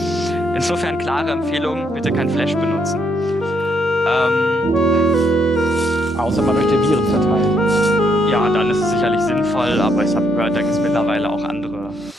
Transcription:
0, 0, Header, 1, 3, 480
1, 0, Start_track
1, 0, Tempo, 918836
1, 1103, Time_signature, 3, 2, 24, 8
1, 1103, Tempo, 865801
1, 2543, Tempo, 823045
1, 4943, Tempo, 944882
1, 5423, Tempo, 985222
1, 6567, End_track
2, 0, Start_track
2, 0, Title_t, "Alto saxophone"
2, 0, Program_c, 0, 65
2, 0, Note_on_c, 0, 65, 53
2, 617, Note_on_c, 0, 64, 45
2, 625, Note_off_c, 0, 65, 0
2, 749, Note_on_c, 0, 62, 41
2, 757, Note_off_c, 0, 64, 0
2, 861, Note_on_c, 0, 60, 43
2, 869, Note_off_c, 0, 62, 0
2, 987, Note_on_c, 0, 58, 40
2, 995, Note_off_c, 0, 60, 0
2, 1102, Note_on_c, 0, 60, 47
2, 1110, Note_off_c, 0, 58, 0
2, 1232, Note_on_c, 0, 62, 47
2, 1241, Note_off_c, 0, 60, 0
2, 1345, Note_on_c, 0, 64, 55
2, 1354, Note_off_c, 0, 62, 0
2, 1474, Note_on_c, 0, 65, 49
2, 1482, Note_off_c, 0, 64, 0
2, 1581, Note_on_c, 0, 67, 50
2, 1590, Note_off_c, 0, 65, 0
2, 1819, Note_off_c, 0, 67, 0
2, 1823, Note_on_c, 0, 70, 61
2, 2529, Note_off_c, 0, 70, 0
2, 2556, Note_on_c, 0, 73, 66
2, 2796, Note_on_c, 0, 71, 56
2, 2805, Note_off_c, 0, 73, 0
2, 3041, Note_on_c, 0, 70, 61
2, 3049, Note_off_c, 0, 71, 0
2, 3362, Note_off_c, 0, 70, 0
2, 3507, Note_on_c, 0, 68, 64
2, 3977, Note_on_c, 0, 66, 61
2, 3985, Note_off_c, 0, 68, 0
2, 4216, Note_on_c, 0, 70, 71
2, 4225, Note_off_c, 0, 66, 0
2, 4458, Note_on_c, 0, 68, 70
2, 4466, Note_off_c, 0, 70, 0
2, 4694, Note_on_c, 0, 66, 59
2, 4703, Note_off_c, 0, 68, 0
2, 4940, Note_on_c, 0, 65, 57
2, 4948, Note_off_c, 0, 66, 0
2, 5174, Note_on_c, 0, 63, 60
2, 5182, Note_off_c, 0, 65, 0
2, 5417, Note_off_c, 0, 63, 0
2, 5420, Note_on_c, 0, 62, 57
2, 6567, Note_off_c, 0, 62, 0
2, 6567, End_track
3, 0, Start_track
3, 0, Title_t, "Grand piano"
3, 0, Program_c, 1, 0
3, 0, Control_c, 1, 64, 127
3, 0, Note_on_c, 1, 41, 29
3, 0, Note_on_c, 1, 51, 24
3, 0, Note_on_c, 1, 57, 26
3, 0, Note_on_c, 1, 62, 25
3, 0, Note_on_c, 1, 67, 23
3, 1056, Note_on_c, 1, 43, 34
3, 1059, Note_off_c, 1, 41, 0
3, 1064, Note_off_c, 1, 51, 0
3, 1064, Note_on_c, 1, 50, 27
3, 1069, Note_off_c, 1, 57, 0
3, 1072, Note_off_c, 1, 62, 0
3, 1074, Note_on_c, 1, 55, 27
3, 1077, Note_off_c, 1, 67, 0
3, 1081, Note_on_c, 1, 65, 27
3, 1091, Note_on_c, 1, 67, 28
3, 1113, Control_c, 1, 64, 0
3, 1206, Control_c, 1, 64, 127
3, 2495, Note_off_c, 1, 43, 0
3, 2498, Note_on_c, 1, 40, 33
3, 2500, Note_off_c, 1, 50, 0
3, 2505, Note_off_c, 1, 55, 0
3, 2508, Note_on_c, 1, 52, 29
3, 2509, Note_off_c, 1, 65, 0
3, 2514, Note_off_c, 1, 67, 0
3, 2515, Note_on_c, 1, 56, 29
3, 2526, Note_on_c, 1, 64, 29
3, 2533, Note_on_c, 1, 66, 28
3, 2553, Control_c, 1, 64, 0
3, 2655, Control_c, 1, 64, 127
3, 3460, Note_on_c, 1, 32, 35
3, 3464, Note_off_c, 1, 40, 0
3, 3469, Note_on_c, 1, 51, 28
3, 3470, Note_off_c, 1, 52, 0
3, 3473, Note_off_c, 1, 56, 0
3, 3479, Note_off_c, 1, 64, 0
3, 3481, Note_on_c, 1, 58, 28
3, 3483, Note_off_c, 1, 66, 0
3, 3491, Note_on_c, 1, 60, 30
3, 3498, Note_on_c, 1, 63, 32
3, 3520, Control_c, 1, 64, 0
3, 3602, Control_c, 1, 64, 127
3, 3915, Note_off_c, 1, 32, 0
3, 3924, Note_on_c, 1, 32, 44
3, 3928, Note_off_c, 1, 51, 0
3, 3935, Note_off_c, 1, 58, 0
3, 3936, Note_on_c, 1, 51, 33
3, 3943, Note_off_c, 1, 60, 0
3, 3944, Note_on_c, 1, 58, 37
3, 3951, Note_off_c, 1, 63, 0
3, 3952, Note_on_c, 1, 60, 34
3, 3963, Note_on_c, 1, 63, 34
3, 3983, Control_c, 1, 64, 0
3, 4075, Control_c, 1, 64, 127
3, 5378, Note_on_c, 1, 34, 33
3, 5383, Note_off_c, 1, 32, 0
3, 5388, Note_off_c, 1, 51, 0
3, 5388, Note_on_c, 1, 55, 29
3, 5389, Note_off_c, 1, 58, 0
3, 5395, Note_off_c, 1, 60, 0
3, 5397, Note_on_c, 1, 58, 30
3, 5400, Note_off_c, 1, 63, 0
3, 5404, Note_on_c, 1, 60, 28
3, 5413, Note_on_c, 1, 62, 29
3, 5433, Control_c, 1, 64, 0
3, 5515, Control_c, 1, 64, 127
3, 6567, Note_off_c, 1, 34, 0
3, 6567, Note_off_c, 1, 55, 0
3, 6567, Note_off_c, 1, 58, 0
3, 6567, Note_off_c, 1, 60, 0
3, 6567, Note_off_c, 1, 62, 0
3, 6567, End_track
0, 0, End_of_file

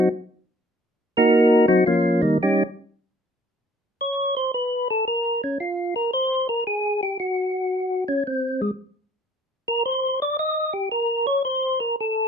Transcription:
0, 0, Header, 1, 2, 480
1, 0, Start_track
1, 0, Tempo, 531915
1, 1669, Time_signature, 4, 2, 24, 8
1, 11081, End_track
2, 0, Start_track
2, 0, Title_t, "Tonewheel organ"
2, 0, Program_c, 0, 16
2, 1056, Note_on_c, 0, 70, 102
2, 1060, Note_on_c, 0, 58, 86
2, 1063, Note_on_c, 0, 66, 81
2, 1066, Note_on_c, 0, 63, 75
2, 1495, Note_off_c, 0, 70, 0
2, 1497, Note_off_c, 0, 58, 0
2, 1499, Note_off_c, 0, 66, 0
2, 1500, Note_off_c, 0, 63, 0
2, 1517, Note_on_c, 0, 54, 61
2, 1518, Note_on_c, 0, 60, 61
2, 1520, Note_on_c, 0, 66, 85
2, 1522, Note_on_c, 0, 63, 65
2, 1663, Note_off_c, 0, 54, 0
2, 1663, Note_off_c, 0, 60, 0
2, 1664, Note_off_c, 0, 66, 0
2, 1665, Note_off_c, 0, 63, 0
2, 1680, Note_on_c, 0, 65, 70
2, 1688, Note_on_c, 0, 53, 53
2, 1689, Note_on_c, 0, 61, 57
2, 1691, Note_on_c, 0, 58, 53
2, 1996, Note_off_c, 0, 65, 0
2, 2000, Note_off_c, 0, 53, 0
2, 2000, Note_off_c, 0, 58, 0
2, 2000, Note_on_c, 0, 63, 84
2, 2001, Note_off_c, 0, 61, 0
2, 2005, Note_on_c, 0, 51, 67
2, 2007, Note_on_c, 0, 55, 60
2, 2011, Note_on_c, 0, 58, 60
2, 2144, Note_off_c, 0, 63, 0
2, 2147, Note_off_c, 0, 51, 0
2, 2148, Note_off_c, 0, 55, 0
2, 2150, Note_off_c, 0, 58, 0
2, 2189, Note_on_c, 0, 67, 82
2, 2190, Note_on_c, 0, 61, 67
2, 2190, Note_on_c, 0, 63, 69
2, 2193, Note_on_c, 0, 55, 68
2, 2375, Note_off_c, 0, 67, 0
2, 2376, Note_off_c, 0, 61, 0
2, 2376, Note_off_c, 0, 63, 0
2, 2378, Note_off_c, 0, 55, 0
2, 3618, Note_on_c, 0, 73, 80
2, 3925, Note_off_c, 0, 73, 0
2, 3940, Note_on_c, 0, 72, 91
2, 4074, Note_off_c, 0, 72, 0
2, 4099, Note_on_c, 0, 71, 84
2, 4405, Note_off_c, 0, 71, 0
2, 4426, Note_on_c, 0, 69, 83
2, 4557, Note_off_c, 0, 69, 0
2, 4581, Note_on_c, 0, 70, 90
2, 4887, Note_off_c, 0, 70, 0
2, 4906, Note_on_c, 0, 61, 69
2, 5038, Note_off_c, 0, 61, 0
2, 5056, Note_on_c, 0, 65, 74
2, 5364, Note_off_c, 0, 65, 0
2, 5376, Note_on_c, 0, 70, 88
2, 5513, Note_off_c, 0, 70, 0
2, 5536, Note_on_c, 0, 72, 89
2, 5844, Note_off_c, 0, 72, 0
2, 5856, Note_on_c, 0, 70, 90
2, 5993, Note_off_c, 0, 70, 0
2, 6019, Note_on_c, 0, 68, 86
2, 6326, Note_off_c, 0, 68, 0
2, 6341, Note_on_c, 0, 67, 82
2, 6476, Note_off_c, 0, 67, 0
2, 6495, Note_on_c, 0, 66, 70
2, 7258, Note_off_c, 0, 66, 0
2, 7294, Note_on_c, 0, 61, 80
2, 7432, Note_off_c, 0, 61, 0
2, 7465, Note_on_c, 0, 60, 74
2, 7769, Note_off_c, 0, 60, 0
2, 7776, Note_on_c, 0, 56, 82
2, 7861, Note_off_c, 0, 56, 0
2, 8736, Note_on_c, 0, 70, 101
2, 8874, Note_off_c, 0, 70, 0
2, 8893, Note_on_c, 0, 72, 90
2, 9204, Note_off_c, 0, 72, 0
2, 9223, Note_on_c, 0, 74, 95
2, 9358, Note_off_c, 0, 74, 0
2, 9378, Note_on_c, 0, 75, 98
2, 9686, Note_on_c, 0, 67, 65
2, 9687, Note_off_c, 0, 75, 0
2, 9829, Note_off_c, 0, 67, 0
2, 9850, Note_on_c, 0, 70, 90
2, 10162, Note_off_c, 0, 70, 0
2, 10168, Note_on_c, 0, 73, 108
2, 10310, Note_off_c, 0, 73, 0
2, 10331, Note_on_c, 0, 72, 85
2, 10643, Note_off_c, 0, 72, 0
2, 10650, Note_on_c, 0, 70, 85
2, 10791, Note_off_c, 0, 70, 0
2, 10833, Note_on_c, 0, 69, 83
2, 11081, Note_off_c, 0, 69, 0
2, 11081, End_track
0, 0, End_of_file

